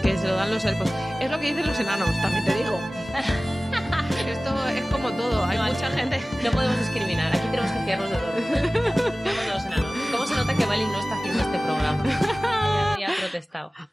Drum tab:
SD |----o-------o---|----o-------o---|----o-------o---|----o-------o---|
T1 |----------------|-------------o--|----------------|----------------|
T2 |----------------|--------------o-|----------------|----------------|
FT |o--o----o--o---o|o--o--o-o--o---o|o--o--o-o--o---o|o--o----o--o---o|
BD |o-------o-o-----|o-------o-o-----|o-------o-o-----|o-------o-o-----|